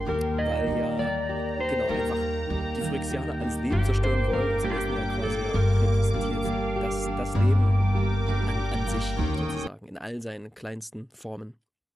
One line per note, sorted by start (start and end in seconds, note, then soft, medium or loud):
0.00 0.38 A#3 medium
0.00 3.68 A#3 medium
0.00 0.13 D4 medium
0.00 3.68 G5 medium
0.05 0.64 D#2 medium
0.05 0.67 D#3 medium
0.05 0.66 G3 medium
0.05 0.67 A#3 medium
0.05 0.67 D#4 medium
0.05 0.68 G4 medium
0.05 0.39 A#4 medium
0.05 3.67 A#5 medium
0.38 0.99 A#3 medium
0.38 0.99 D#5 medium
0.66 1.85 D#2 medium
0.66 0.98 G3 soft
0.66 0.97 A#3 medium
0.66 0.97 D#4 soft
0.66 0.96 G4 medium
0.97 1.60 D#3 soft
0.97 1.88 G3 medium
0.97 1.60 A#3 medium
0.97 1.58 D#4 medium
0.97 1.57 G4 medium
0.97 1.60 D5 medium
1.29 1.90 G4 medium
1.58 1.87 A#3 soft
1.58 1.88 D#4 soft
1.58 1.88 G4 medium
1.58 1.90 C5 medium
1.87 2.47 D#2 medium
1.87 2.49 D#3 medium
1.87 2.48 G3 medium
1.87 2.49 A#3 medium
1.87 2.49 D#4 medium
1.87 2.51 G4 medium
1.87 3.38 A#4 medium
2.20 2.80 A#3 soft
2.49 3.68 D#2 medium
2.49 2.80 G3 medium
2.49 2.80 A#3 medium
2.49 2.79 D#4 medium
2.49 2.78 G4 medium
2.80 3.42 D#3 medium
2.80 3.71 G3 medium
2.80 3.43 A#3 medium
2.80 3.40 D#4 medium
2.80 3.40 G4 medium
3.11 3.70 G4 medium
3.40 3.71 A#3 soft
3.40 3.71 D#4 soft
3.40 3.71 G4 medium
3.70 4.29 G1 loud
3.70 4.32 G2 medium
3.70 4.64 D3 medium
3.70 4.31 G3 medium
3.70 4.33 A#3 medium
3.70 7.32 A#3 medium
3.70 4.33 D4 medium
3.70 4.34 G4 medium
3.70 4.04 G4 medium
3.70 5.52 G5 medium
3.70 7.32 D6 medium
4.01 4.62 A#3 soft
4.01 4.33 C5 medium
4.32 5.50 G1 medium
4.32 4.62 G3 medium
4.32 4.62 A#3 medium
4.32 4.62 D4 medium
4.32 4.61 G4 medium
4.32 4.64 A#4 medium
4.62 5.24 G2 soft
4.62 5.54 D3 medium
4.62 5.25 G3 medium
4.62 5.24 A#3 medium
4.62 5.23 D4 medium
4.62 5.22 G4 medium
4.62 4.71 G4 medium
4.70 4.77 F4 medium
4.77 5.23 G4 medium
4.92 5.54 G4 medium
5.22 5.53 G3 soft
5.22 5.54 A#3 soft
5.22 5.54 D4 soft
5.22 5.53 G4 medium
5.22 5.55 A4 medium
5.54 6.11 G1 medium
5.54 6.14 G2 medium
5.54 6.45 D3 medium
5.54 6.13 G3 medium
5.54 6.14 A#3 medium
5.54 6.15 D4 medium
5.54 6.16 G4 medium
5.54 7.02 A#4 medium
5.54 7.35 F5 medium
5.85 6.44 A#3 medium
6.13 7.32 G1 medium
6.13 6.44 G3 medium
6.13 6.44 A#3 medium
6.13 6.43 D4 medium
6.13 6.43 G4 medium
6.44 7.06 G2 medium
6.44 7.34 D3 medium
6.44 7.07 G3 medium
6.44 7.06 A#3 medium
6.44 7.05 D4 medium
6.44 7.04 G4 medium
6.76 7.94 G4 medium
7.04 7.34 G3 soft
7.04 7.34 A#3 soft
7.04 7.35 D4 medium
7.04 7.35 G4 medium
7.34 9.13 G1 medium
7.34 7.50 G2 medium
7.34 7.50 D3 medium
7.34 7.51 G3 medium
7.34 7.50 A#3 medium
7.34 7.49 D4 medium
7.34 7.49 G4 medium
7.34 9.16 A#4 medium
7.34 9.67 G5 medium
7.34 9.16 D6 medium
7.50 7.81 G3 soft
7.50 7.81 A#3 soft
7.50 7.80 D4 medium
7.50 7.79 G4 medium
7.66 8.87 A#3 medium
7.80 7.94 G3 soft
7.80 7.95 A#3 medium
7.80 7.96 D4 medium
7.80 7.96 G4 medium
7.95 8.26 G3 medium
7.95 8.27 A#3 medium
7.95 8.27 D4 medium
7.95 8.27 G4 medium
8.26 8.42 G2 medium
8.26 8.42 D3 medium
8.26 8.42 G3 medium
8.26 8.41 A#3 medium
8.26 8.41 D4 medium
8.26 8.40 G4 medium
8.41 8.73 G3 soft
8.41 8.72 A#3 medium
8.41 8.71 D4 medium
8.41 8.69 G4 medium
8.56 9.23 G4 medium
8.71 8.85 G3 soft
8.71 8.86 A#3 soft
8.71 8.87 D4 medium
8.71 8.87 G4 medium
8.87 9.17 G3 medium
8.87 9.17 A#3 medium
8.87 9.18 D4 medium
8.87 9.18 G4 medium
9.15 9.67 D#2 medium
9.15 9.33 D#3 medium
9.15 9.33 A#3 medium
9.15 9.33 C#4 medium
9.15 9.67 C#5 medium
9.15 9.67 D#6 medium
9.19 9.33 G4 medium
9.19 9.32 A#4 medium
9.33 9.64 C#4 medium
9.33 9.63 G4 medium
9.33 9.61 A#4 medium
9.49 9.67 C#4 medium
9.63 9.67 G4 medium
9.63 9.67 A#4 medium